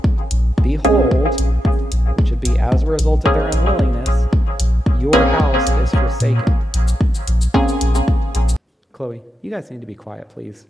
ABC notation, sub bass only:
X:1
M:4/4
L:1/8
Q:1/4=112
K:A#phr
V:1 name="Sub bass" clef=bass
z A,,, z A,,, z A,,, z A,,, | z A,,, z A,,, z A,,, z A,,, | z A,,, z A,,, z A,,, z A,, | z A,,, z A,,, z A,,, z A,,, |]